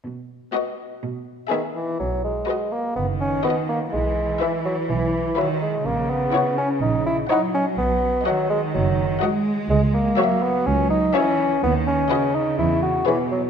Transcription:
<<
  \new Staff \with { instrumentName = "Violin section" } { \time 4/4 \key b \major \tempo 4 = 125 r4 dis''4 r4 e''4 | r4 dis''4 r4 dis''4 | r4 e''4 r4 e''4 | r4 fis''4 r4 fis''4 |
r4 fis''4 r4 fis''4 | r4 e''4 r4 e''4 | r4 dis''4 r4 cis''4 | }
  \new Staff \with { instrumentName = "Violin section" } { \time 4/4 \key b \major r4 fis'4 r4 gis'4 | r4 b'4 r4 b'4 | r4 b'4 r4 b'4 | r4 cis''4 r4 cis''4 |
r4 dis''4 r4 dis''4 | r4 cis''4 r4 cis''4 | r4 b'4 r4 b'4 | }
  \new Staff \with { instrumentName = "Viola section" } { \time 4/4 \key b \major r4 b4 r4 b4 | r4 fis'4 r4 fis'4 | r4 e'4 r4 e'4 | r4 e'4 r4 e'4 |
r4 fis'4 r4 fis'4 | r4 fis'4 r4 fis'4 | r4 fis'4 r4 gis'4 | }
  \new Staff \with { instrumentName = "Bassoon" } { \time 4/4 \key b \major r2. dis8 e8 | fis8 gis4 ais8 b8 cis'8 b8 ais8 | gis4 e8 fis8 e4 fis8 gis8 | ais8 b4 cis'8 dis'8 e'8 dis'8 cis'8 |
b4 fis8 gis8 fis4 r4 | gis8 ais4 b8 cis'8 dis'8 cis'4 | b8 cis'4 dis'8 e'8 fis'8 e8 fis8 | }
  \new Staff \with { instrumentName = "Cello section" } { \clef bass \time 4/4 \key b \major b,4 r4 b,4 r4 | r2 dis2 | e2. dis4 | cis2. fis4~ |
fis4 dis2 gis4~ | gis4 fis2 e4 | dis4 cis2 b,4 | }
  \new Staff \with { instrumentName = "Double bass section" } { \clef bass \time 4/4 \key b \major r1 | b,,4 r4 fis,,4 r4 | b,,4 r4 b,,4 r4 | ais,,4 r4 ais,,4 r4 |
b,,4 r4 fis,,4 r4 | cis,4 r4 cis,4 r4 | dis,4 r4 e,4 r4 | }
>>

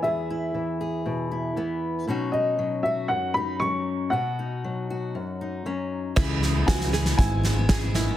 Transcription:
<<
  \new Staff \with { instrumentName = "Upright piano" } { \time 4/4 \key b \mixolydian \tempo 4 = 117 e''2.~ e''8 r8 | r8 dis''4 e''8 fis''8 b''8 cis'''4 | fis''2. r4 | r4 gis''4 gis''2 | }
  \new Staff \with { instrumentName = "Five-string banjo" } { \time 4/4 \key b \mixolydian r1 | r1 | r1 | e'4 fis'8 gis'8 e'4 gis'8 e'8 | }
  \new Staff \with { instrumentName = "Steel-string acoustic guitar" } { \time 4/4 \key b \mixolydian << { gis'8 e'4 gis'4 e'8 b4 | <fis cis' dis' fis'>8 dis'4 fis'4 dis'8 cis'4 | fis'8 dis'4 fis'4 dis'8 cis'4 | gis'8 e'2 gis'4. | } \\ { <e, e>4 e4 b,4 e4 | b,4 fis4 fis,4 fis4 | b,4 fis4 fis,4 fis4 | cis4 e4 gis,4 cis8 dis8 | } >> }
  \new Staff \with { instrumentName = "Steel-string acoustic guitar" } { \time 4/4 \key b \mixolydian r1 | r1 | r1 | <cis e gis b e'>8. <gis b e'>16 <cis e gis b e'>8 <e gis b e'>16 <gis b e'>8. <e gis b e'>16 <gis b e'>16 <cis e gis b e'>16 <gis b e'>16 <e gis b e'>16 <gis b e'>16 | }
  \new Staff \with { instrumentName = "Picked electric bass" } { \clef bass \time 4/4 \key b \mixolydian r1 | r1 | r1 | cis,4 cis,4 gis,,2 | }
  \new DrumStaff \with { instrumentName = "Drums" } \drummode { \time 4/4 r4 r4 r4 r4 | r4 r4 r4 r4 | r4 r4 r4 r4 | <cymc bd sn>8 sn8 <bd sn>16 sn16 sn16 sn16 <bd sn>8 sn8 <bd sn>8 sn8 | }
>>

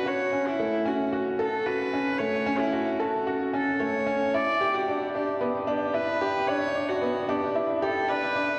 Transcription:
<<
  \new Staff \with { instrumentName = "Viola" } { \time 4/4 \key fis \phrygian \tempo 4 = 112 cis''8. e'8. fis'8 r8 a'8 b'4 | cis''8. e'8. fis'8 r8 a'8 cis''4 | d''8. fis'8. g'8 r8 g'8 b'4 | cis''8. fis'8. g'8 r8 a'8 b'4 | }
  \new Staff \with { instrumentName = "Upright piano" } { \time 4/4 \key fis \phrygian fis'8 cis'8 a8 cis'8 fis'8 a'8 fis'8 cis'8 | a8 cis'8 fis'8 a'8 fis'8 cis'8 a8 cis'8 | e'8 g'8 d'8 d'8 b8 d'8 e'8 g'8 | d'8 d'8 b8 d'8 e'8 g'8 d'8 d'8 | }
>>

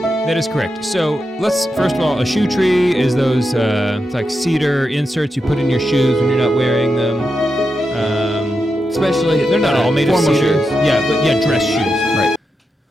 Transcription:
<<
  \new Staff \with { instrumentName = "Violin section" } { \time 3/4 \key cis \minor \tempo 4 = 102 a'4 gis'4 fis'8 a'8 | gis'8 fis'8 gis'4 fis'8 gis'8 | fis'2~ fis'8 r8 | b'2 cis''4 |
dis''4 e''4. r8 | b'2 cis''4 | dis''4 e''4 gis''4 | }
  \new Staff \with { instrumentName = "Cello" } { \time 3/4 \key cis \minor a2. | b2 b4~ | b4 b4. r8 | e'8 gis'2~ gis'8 |
fis'4 e'2 | fis'8 e'4. gis'4 | fis'4 e'8 dis'8 e'4 | }
  \new Staff \with { instrumentName = "Upright piano" } { \time 3/4 \key cis \minor << { e''2~ e''8 cis''8 | dis''2 b'4 | a'4 gis'4. r8 | r2. |
r2. | r2. | r2. | } \\ { <a e' fis'>2. | cis,4 gis,4 <b dis' fis'>4~ | <b dis' fis'>2. | \tuplet 3/2 { cis,8 e'8 gis8 e'8 gis,8 e'8 gis8 e'8 gis'8 } |
\tuplet 3/2 { cis,8 e'8 gis8 e'8 gis,8 e'8 gis8 e'8 gis'8 } | \tuplet 3/2 { cis,8 e'8 a8 e'8 gis,8 e'8 a8 e'8 gis'8 } | \tuplet 3/2 { cis,8 e'8 a8 e'8 gis,8 e'8 a8 e'8 gis'8 } | } >> }
>>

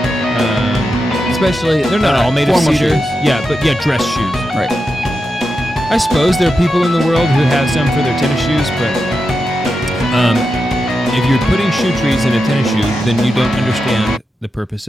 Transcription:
<<
  \new Staff \with { instrumentName = "Lead electric guitar" } { \time 4/4 \key cis \minor \tempo 4 = 169 cis''8 dis''4 r4. b'4 | b'8 dis''8 e''4 e''2 | fis''4 cis''8 dis''8 cis''8 ais'8 cis''4 | dis''8 fis''8 gis''4 gis''2 |
a''4 e''8 fis''8 e''8 cis''8 e''4 | fis''8 gis''4. fis''4 e''8 e''8 | fis''8 cis''4 e''8 fis''4 ais'4 | b'8 dis''8 fis''4 fis''8 dis''8 b'4 |
cis''2. r4 | r4. <cis'' e''>8 <cis'' e''>8 <cis'' e''>8 <e' cis''>8 <e' cis''>8 | }
  \new Staff \with { instrumentName = "Distorted electric guitar" } { \clef bass \time 4/4 \key cis \minor <b, fis b>8 <b, fis b>8 <b, fis b>8 <b, fis b>8 <b, fis b>8 <b, fis b>8 <b, fis b>8 <b, fis b>8 | r1 | r1 | r1 |
r1 | <e, b, e>2~ <e, b, e>8 <e, b, e>8 <e, b, e>4 | <fis, cis fis>2~ <fis, cis fis>8 <fis, cis fis>8 <fis, cis fis>4 | <b, fis b>2~ <b, fis b>8 <b, fis b>8 <b, fis b>4 |
<a, e a>2~ <a, e a>8 <a, e a>8 <a, e a>4 | <cis, gis, cis>8 <cis, gis,>8 <cis, gis,>8 <cis, gis, cis>8 <cis, gis,>8 <cis, gis, cis>8 <cis, gis,>8 <e, b, e>8 | }
  \new Staff \with { instrumentName = "Overdriven electric guitar" } { \clef bass \time 4/4 \key cis \minor <b, fis b>8 <b, fis b>8 <b, fis b>8 <b, fis b>8 <b, fis b>8 <b, fis b>8 <b, fis b>8 <b, fis b>8 | r1 | r1 | r1 |
r1 | <e, b, e>4. <e, b, e>4. <e, b, e>4 | <fis, cis fis>4. <fis, cis fis>4. <fis, cis fis>4 | <b, fis b>4. <b, fis b>4. <b, fis b>4 |
<a, e a>4. <a, e a>4. <a, e a>4 | <cis, gis, cis>8 <cis, gis,>8 <cis, gis,>8 <cis, gis, cis>8 <cis, gis,>8 <cis, gis, cis>8 <cis, gis,>8 <e, b, e>8 | }
  \new Staff \with { instrumentName = "Distorted electric guitar" } { \clef bass \time 4/4 \key cis \minor <b, fis b>4. <b, fis b>2 r8 | r1 | r1 | r1 |
r1 | <e, b, e>1 | <fis, cis fis>1 | <b, fis b>1 |
<a, e a>1 | <cis, gis, cis>4. <cis, gis, cis>4. <cis, gis, cis>8 <e, b, e>8 | }
  \new Staff \with { instrumentName = "Picked electric bass" } { \clef bass \time 4/4 \key cis \minor b,,8 b,,8 e,8 b,,8 b,,8 b,,8 dis,,4 | e,,8 e,,8 e,,8 e,,8 e,,8 e,,8 e,,8 eis,,8 | fis,,8 fis,,8 cis,8 fis,,8 cis,,8 fis,,8 fis,,8 fis,8 | b,,8 b,,8 b,,8 b,,8 b,,8 b,,8 b,,8 b,,8 |
a,,8 a,,8 e,8 a,,8 e,,8 a,,8 a,,8 a,8 | e,,8 e,,8 e,,8 e,,8 e,,8 e,,8 e,,8 e,,8 | fis,,8 fis,,8 cis,8 fis,,8 cis,,8 fis,,8 fis,,8 fis,8 | b,,8 b,,8 b,,8 b,,8 b,,8 b,,8 b,,8 b,,8 |
a,,8 a,,8 e,8 a,,8 e,,8 a,,8 a,,8 a,8 | cis,,8 cis,,8 cis,,8 gis,,8 cis,,8 cis,,8 dis,,8 e,,8 | }
  \new DrumStaff \with { instrumentName = "Drums" } \drummode { \time 4/4 <cymc bd>4 <cymc sn>8 bd8 <cymc bd>8 bd8 sn8 tomfh8 | <cymc bd>8 cymc8 <cymc sn>8 <cymc bd>8 <cymc bd>8 cymc8 <cymc sn>8 <cymc bd>8 | <cymc bd>8 cymc8 <cymc sn>8 <cymc bd>8 <cymc bd>8 cymc8 <cymc sn>8 <cymc bd>8 | <cymc bd>8 cymc8 <cymc sn>8 <cymc bd>8 <cymc bd>8 cymc8 <cymc sn>8 <cymc bd>8 |
<cymc bd>8 cymc8 <cymc sn>8 <cymc bd>8 <cymc bd>8 cymc8 sn8 sn8 | <cymc bd>8 cymc8 <cymc sn>8 <cymc bd>8 <cymc bd>8 cymc8 <cymc sn>8 <cymc bd>8 | <cymc bd>8 cymc8 <cymc sn>8 <cymc bd>8 <cymc bd>8 cymc8 <cymc sn>8 <cymc bd>8 | <cymc bd>8 cymc8 <cymc sn>8 <cymc bd>8 <cymc bd>8 cymc8 <cymc sn>8 <cymc bd>8 |
<cymc bd>8 cymc8 <cymc sn>8 <cymc bd>8 <cymc bd>8 cymc8 sn8 sn8 | <cymc bd>8 cymc8 <cymc sn>8 cymc16 bd16 <cymc bd>8 cymc8 <cymc sn>8 <cymc bd>8 | }
>>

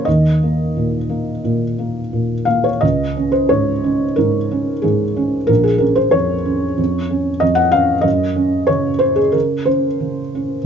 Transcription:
<<
  \new Staff \with { instrumentName = "Felt piano" } { \time 4/4 \key des \major \tempo 4 = 91 ees''2.~ ees''8 f''16 des''16 | ees''8. c''16 des''4 bes'4 aes'4 | bes'16 aes'16 bes'16 c''16 des''2 ees''16 ges''16 f''8 | ees''4 des''8 c''16 aes'16 bes'8 c''4. | }
  \new Staff \with { instrumentName = "Felt piano" } { \clef bass \time 4/4 \key des \major ees,8 bes8 bes,8 bes8 bes,8 bes8 bes,8 bes8 | des,8 des'8 aes,8 des'8 aes,8 des'8 aes,8 des'8 | bes,,8 des'8 f,8 des'8 f,8 des'8 f,8 des'8 | ges,8 des'8 des8 des'8 des8 des'8 des8 des'8 | }
>>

